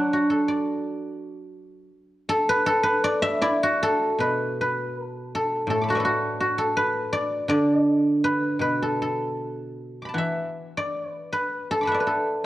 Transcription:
0.00 1.89 F#3 medium
0.00 1.34 D4 soft
0.00 0.30 A4 medium
0.00 0.51 B4 medium
0.00 0.48 D5 medium
0.00 0.95 E5 medium
0.00 1.39 F#5 medium
0.00 0.77 A5 medium
0.13 1.53 F#4 medium
0.30 1.71 A4 medium
0.48 1.90 D5 medium
2.29 2.66 A4 medium
2.49 2.83 B4 medium
2.66 3.82 A4 loud
2.83 4.20 B4 medium
3.04 3.41 D5 loud
3.22 4.94 E5 loud
3.42 6.02 E4 medium
3.42 5.27 D5 medium
3.63 5.90 F#4 medium
3.83 5.05 A4 loud
4.19 5.69 B2 soft
4.19 4.61 B4 medium
4.61 5.05 B4 medium
5.05 5.35 A4 medium
5.35 5.70 A4 medium
5.67 7.50 A2 soft
5.67 6.00 A4 medium
5.82 7.19 B5 soft
5.82 7.03 D6 soft
5.89 6.04 F#4 medium
5.89 7.53 F#5 soft
5.89 7.33 A5 soft
5.95 6.76 B4 soft
5.95 7.12 D5 soft
5.95 7.67 E5 soft
6.00 6.58 A4 soft
6.05 6.40 F#4 medium
6.41 8.84 F#4 medium
6.58 8.78 A4 medium
6.77 8.24 B4 medium
7.13 7.49 D5 loud
7.48 9.75 D3 medium
7.48 9.34 D5 medium
8.24 8.61 B4 medium
8.59 10.16 B2 soft
8.59 10.66 B4 medium
8.82 9.01 A4 medium
9.02 11.21 A4 medium
10.02 11.40 B5 soft
10.02 11.24 D6 soft
10.09 11.53 A5 soft
10.14 12.40 E3 soft
10.14 11.74 F#5 soft
10.18 11.90 E5 medium
10.77 11.11 D5 medium
11.11 11.33 B4 medium
11.33 11.87 B4 medium
11.71 12.06 A4 medium
11.81 12.45 B5 soft
11.81 12.45 D6 soft
11.85 12.00 B4 medium
11.85 12.45 F#5 soft
11.85 12.45 A5 soft
11.92 12.45 D5 soft
11.92 12.45 E5 soft
12.00 12.45 B4 soft
12.07 12.45 A4 medium

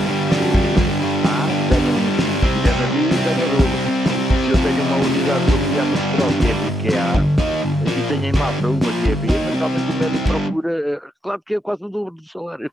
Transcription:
0.06 0.27 G2 medium
0.06 0.29 D3 medium
0.06 0.31 G3 medium
0.29 0.74 G2 medium
0.29 0.55 D3 medium
0.29 0.53 G3 medium
0.29 snare loud
0.29 open hi-hat medium
0.53 0.76 D3 medium
0.53 0.79 G3 medium
0.53 kick loud
0.75 1.23 G2 loud
0.75 1.03 D3 loud
0.75 1.00 G3 loud
0.75 kick loud
0.75 snare loud
0.75 open hi-hat medium
1.00 1.25 D3 medium
1.00 1.28 G3 medium
1.24 1.51 G2 medium
1.24 1.49 D3 loud
1.24 1.48 G3 loud
1.24 snare loud
1.24 open hi-hat medium
1.49 1.69 G2 medium
1.49 1.72 D3 medium
1.49 1.73 G3 medium
1.71 1.98 G2 medium
1.71 1.96 D3 medium
1.71 1.94 G3 medium
1.71 kick loud
1.71 snare loud
1.71 open hi-hat medium
1.96 2.18 G2 medium
1.96 2.19 D3 medium
1.96 2.21 G3 medium
2.19 2.41 G2 medium
2.19 2.42 D3 medium
2.19 2.43 G3 loud
2.19 snare loud
2.19 open hi-hat medium
2.42 2.67 G3 medium
2.42 2.69 C4 loud
2.42 kick medium
2.46 2.65 C3 medium
2.65 3.12 C3 medium
2.65 2.92 G3 loud
2.65 kick loud
2.65 snare loud
2.65 crash loud
2.70 2.89 C4 loud
2.90 3.15 G3 medium
2.90 3.16 C4 medium
3.11 3.39 C3 medium
3.11 snare loud
3.11 open hi-hat medium
3.16 3.38 G3 medium
3.16 3.36 C4 loud
3.37 3.60 C3 medium
3.37 3.62 G3 medium
3.37 3.63 C4 medium
3.59 3.87 C3 medium
3.59 kick loud
3.59 snare loud
3.59 open hi-hat medium
3.63 3.86 G3 medium
3.63 3.83 C4 medium
3.85 4.06 C3 medium
3.85 4.08 G3 medium
3.85 4.10 C4 medium
4.06 4.53 C3 medium
4.06 4.34 G3 medium
4.06 snare loud
4.06 open hi-hat medium
4.11 4.30 C4 medium
4.30 4.53 C4 medium
4.30 kick medium
4.35 4.55 G3 medium
4.54 4.99 F2 medium
4.54 4.80 C3 loud
4.54 4.76 F3 loud
4.54 kick loud
4.54 snare loud
4.54 open hi-hat medium
4.77 5.01 C3 medium
4.77 5.03 F3 medium
5.00 5.25 F2 medium
5.00 5.24 C3 medium
5.00 5.21 F3 medium
5.00 snare loud
5.00 open hi-hat medium
5.23 5.47 F2 medium
5.23 5.47 C3 medium
5.23 5.46 F3 medium
5.47 5.74 G2 loud
5.47 5.72 D3 loud
5.47 5.71 G3 loud
5.47 kick loud
5.47 snare loud
5.47 open hi-hat medium
5.72 5.93 G2 medium
5.72 5.96 D3 medium
5.72 5.97 G3 loud
5.95 6.41 G2 medium
5.95 6.21 D3 medium
5.95 snare medium
5.99 6.18 G3 medium
6.18 6.43 D3 medium
6.18 6.42 G3 medium
6.18 snare medium
6.29 snare loud
6.40 6.66 G2 medium
6.40 kick loud
6.40 snare loud
6.40 open hi-hat medium
6.44 6.67 D3 medium
6.44 6.67 G3 loud
6.67 6.86 G2 medium
6.67 6.87 D3 medium
6.89 7.14 F2 medium
6.89 7.15 C3 medium
6.89 snare loud
6.89 open hi-hat medium
6.93 7.15 F3 loud
7.15 7.35 G2 medium
7.15 7.35 D3 medium
7.15 kick medium
7.38 7.62 D#3 loud
7.38 7.62 A#3 medium
7.38 7.62 D#4 loud
7.38 kick loud
7.38 snare loud
7.38 open hi-hat medium
7.62 7.81 G2 medium
7.62 7.82 D3 medium
7.86 8.09 A#2 medium
7.86 8.09 F3 loud
7.86 8.10 A#3 loud
7.86 snare loud
7.86 open hi-hat medium
8.10 8.29 G2 medium
8.10 8.29 D3 medium
8.34 8.58 G2 loud
8.34 8.58 D3 loud
8.34 8.59 G3 medium
8.34 kick loud
8.34 snare loud
8.34 open hi-hat medium
8.60 8.78 G2 medium
8.60 8.78 D3 medium
8.81 9.05 A#2 loud
8.81 9.06 F3 medium
8.81 9.06 A#3 loud
8.81 snare loud
8.81 open hi-hat medium
9.05 9.25 G2 medium
9.05 9.25 D3 medium
9.05 kick medium
9.28 9.52 D#3 medium
9.28 9.52 A#3 medium
9.28 9.53 D#4 loud
9.28 kick loud
9.28 snare loud
9.28 open hi-hat medium
9.53 10.24 C3 medium
9.53 10.25 G3 medium
9.53 10.25 C4 medium
9.77 snare medium
9.89 snare medium
10.01 snare medium
10.14 snare medium
10.25 10.44 G2 medium
10.25 10.45 D3 medium
10.25 10.45 G3 medium
10.25 kick medium
10.25 ride bell medium

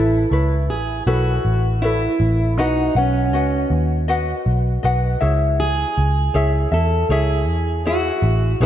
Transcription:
0.00 0.24 A1 medium
0.00 0.31 E4 soft
0.00 0.73 E4 medium
0.00 0.31 A4 soft
0.00 0.31 B4 soft
0.31 0.69 C#2 medium
0.31 1.06 E4 medium
0.31 1.08 B4 medium
0.31 1.06 C#5 medium
0.69 1.00 A1 medium
0.69 1.07 G#4 medium
1.07 1.37 B1 medium
1.07 1.82 E4 medium
1.07 1.85 F#4 medium
1.07 1.83 A4 medium
1.07 1.84 B4 medium
1.07 1.81 C#5 medium
1.45 2.06 A1 medium
1.82 2.53 E4 medium
1.82 2.58 E4 medium
1.82 2.59 A4 medium
1.82 2.58 B4 medium
1.82 2.58 C#5 medium
2.20 2.57 A1 medium
2.57 2.88 B1 medium
2.57 2.97 D#4 medium
2.57 2.96 F#4 medium
2.57 2.96 B4 medium
2.57 2.96 D#5 medium
2.57 2.95 F#5 medium
2.95 3.33 B1 medium
2.95 3.68 C#4 medium
2.95 3.32 F#4 soft
2.95 3.34 B4 soft
2.95 3.33 F#5 soft
3.33 3.64 C#2 medium
3.33 4.08 F#4 medium
3.33 4.08 B4 medium
3.33 4.07 D#5 medium
3.33 4.09 F#5 medium
3.70 4.32 D#2 medium
4.08 4.83 F#4 medium
4.08 4.83 B4 medium
4.08 4.82 D#5 medium
4.08 4.84 F#5 medium
4.46 4.77 B1 medium
4.83 5.15 B1 medium
4.83 5.21 F#4 medium
4.83 5.21 B4 medium
4.83 5.21 D#5 medium
4.83 5.20 F#5 medium
5.21 5.84 C#2 medium
5.21 6.35 E4 medium
5.21 6.34 G#4 medium
5.21 6.34 C#5 medium
5.21 6.35 E5 medium
5.60 6.69 G#4 medium
5.98 6.28 C#2 medium
6.34 6.65 C#2 medium
6.34 6.72 E4 medium
6.34 6.72 G#4 medium
6.34 6.72 C#5 medium
6.34 6.71 E5 medium
6.72 7.03 E2 medium
6.72 7.10 E4 soft
6.72 7.11 A4 medium
6.72 7.10 E5 soft
7.09 7.47 C#2 medium
7.09 7.86 E4 medium
7.09 7.86 G#4 medium
7.09 7.85 C#5 medium
7.09 7.87 E5 medium
7.47 8.09 E2 medium
7.85 8.62 E4 medium
7.85 8.63 F#4 medium
7.85 8.61 G#4 medium
7.85 8.60 C#5 medium
7.85 8.65 E5 medium
8.22 8.54 A1 medium
8.60 8.65 B1 medium
8.60 8.65 G#4 medium
8.60 8.65 B4 medium
8.60 8.65 C#5 medium

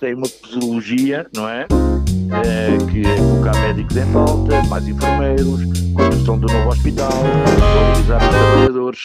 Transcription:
0.24 closed hi-hat soft
0.61 closed hi-hat soft
0.98 closed hi-hat soft
1.34 closed hi-hat soft
1.70 2.04 C#2 medium
1.70 1.92 G#3 soft
1.70 1.92 C4 soft
1.70 1.92 D#4 soft
1.70 1.92 F4 medium
1.70 open hi-hat soft
2.07 2.41 F#2 medium
2.07 closed hi-hat soft
2.31 2.40 F4 medium
2.31 2.40 C5 medium
2.31 2.40 D#5 medium
2.31 2.40 G#5 medium
2.44 2.89 F2 medium
2.44 open hi-hat soft
2.67 2.79 G#3 soft
2.67 2.80 C4 soft
2.67 2.80 D#4 soft
2.67 2.80 G4 medium
2.80 closed hi-hat soft
2.93 3.04 G#2 medium
3.04 3.16 G2 medium
3.04 3.13 E4 medium
3.04 3.13 C5 medium
3.04 3.13 C#5 medium
3.04 3.13 A#5 medium
3.04 open hi-hat soft
3.17 3.63 C2 medium
3.17 3.39 A#3 soft
3.17 3.39 C#4 soft
3.17 3.39 E4 soft
3.17 3.39 G4 soft
3.17 open hi-hat soft
3.53 3.70 E4 medium
3.53 3.70 C5 medium
3.53 3.70 C#5 medium
3.53 3.70 A#5 medium
3.53 closed hi-hat soft
3.66 3.78 A#1 medium
3.78 3.90 G1 medium
3.90 4.60 F#1 medium
3.90 open hi-hat soft
4.14 4.26 A#3 soft
4.14 4.26 C#4 soft
4.14 4.26 E4 soft
4.14 4.27 G#4 medium
4.27 closed hi-hat soft
4.50 4.60 F4 medium
4.50 4.60 C5 medium
4.50 4.60 C#5 medium
4.50 4.60 G#5 medium
4.50 open hi-hat soft
4.63 5.33 C#2 medium
4.63 open hi-hat soft
5.01 5.17 F4 medium
5.01 5.17 C5 medium
5.01 5.17 C#5 medium
5.01 5.17 G#5 medium
5.01 closed hi-hat soft
5.37 6.07 F2 medium
5.37 open hi-hat soft
5.75 closed hi-hat soft
5.98 6.10 A#3 soft
5.98 6.10 C#4 soft
5.98 6.07 E4 medium
5.98 6.10 E4 soft
5.98 6.11 G4 medium
5.98 6.07 C5 medium
5.98 6.07 C#5 medium
5.98 6.07 C#6 medium
6.11 6.81 C2 medium
6.11 open hi-hat soft
6.48 6.64 E4 medium
6.48 6.64 C5 medium
6.48 6.64 C#5 medium
6.48 6.64 A#5 medium
6.48 closed hi-hat soft
6.71 open hi-hat soft
6.84 7.54 F#1 medium
6.97 snare soft
7.09 snare medium
7.21 7.56 E3 medium
7.21 7.56 A#3 medium
7.21 7.56 C#4 medium
7.21 7.56 G#4 medium
7.21 mid tom soft
7.34 mid tom medium
7.45 7.56 F2 medium
7.45 7.57 G#3 soft
7.45 7.57 C4 soft
7.45 7.57 D#4 soft
7.45 7.53 F4 medium
7.45 7.57 G4 medium
7.45 7.53 G#4 medium
7.45 7.53 D#5 medium
7.45 7.54 G5 medium
7.45 snare medium
7.58 8.28 F1 medium
7.58 7.96 C4 medium
7.58 7.96 G4 medium
7.58 7.95 G#4 medium
7.58 7.95 D#5 loud
7.58 kick medium
7.58 crash medium
7.94 closed hi-hat soft
8.18 8.31 A#3 medium
8.18 8.31 D#4 medium
8.18 8.27 F4 medium
8.18 8.31 G4 medium
8.18 8.27 G#4 medium
8.18 8.31 C#5 medium
8.18 8.27 D#5 medium
8.18 8.27 G5 medium
8.31 8.68 G#1 medium
8.31 8.66 G#3 medium
8.31 8.66 D#4 medium
8.31 8.66 G4 medium
8.31 8.66 C5 medium
8.31 open hi-hat soft
8.54 8.66 G#3 medium
8.54 8.66 C4 soft
8.54 8.66 D#4 soft
8.54 8.64 F4 medium
8.54 8.67 F4 soft
8.54 8.67 G4 medium
8.54 8.63 G#4 medium
8.54 8.64 D#5 medium
8.54 8.64 A#5 medium

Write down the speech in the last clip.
Tem uma posologia, não é? é? que é colocar médicos em falta, mais enfermeiros, construção do novo hospital, valorizar os trabalhadores,